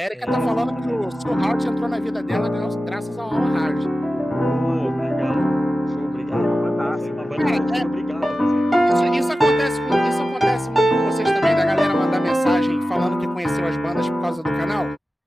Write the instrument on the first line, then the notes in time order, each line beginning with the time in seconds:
upright piano
0.27 C2 C3 E3 B3
1.25 D2 D3
1.33 F#3 C4
2.29 A#2 F3 G#3
2.35 D4
3.31 D2 D3 F#3
3.37 C4
3.85 F#4
4.02 E4
4.19 D4
4.31 C2 C3
4.39 E3 B3
4.85 G4
4.98 E4
5.10 D4
5.22 C4
5.30 D2 D3
5.37 F#3
5.41 C4
6.32 A#2 F3
6.39 G#3
6.44 D4
7.38 D2 D3 F#3
7.42 C4
8.22 D4 D5
8.39 G2 B3
8.72 F4 F5
8.89 F3 G3 B3
9.40 D2 A4 A5
9.90 F3 G3 B3 G5
9.94 G4
10.41 C2 G4 G5
10.76 A4 A5
10.91 E3 A#3 C4
11.25 G4 G5
11.42 G1 E4 E5
11.78 D4 D5
11.93 E3 A#3 C4
12.27 C4 C5
12.45 G2 B3 B4
12.95 F3 G3 B3
13.45 D2
13.95 F3 G3 B3
14.45 D2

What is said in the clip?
Erika tá é, tá falando exatamente. que o, se o Halt entrou na vida dela graças ao Alma Hard. Oh, legal. Show, obrigado. Pô, uma bandaça, foi uma né? banda que eu fui é, obrigado a fazer. Isso, isso, acontece com, isso acontece muito com vocês também, da galera mandar mensagem falando que conheceu as bandas por causa do canal?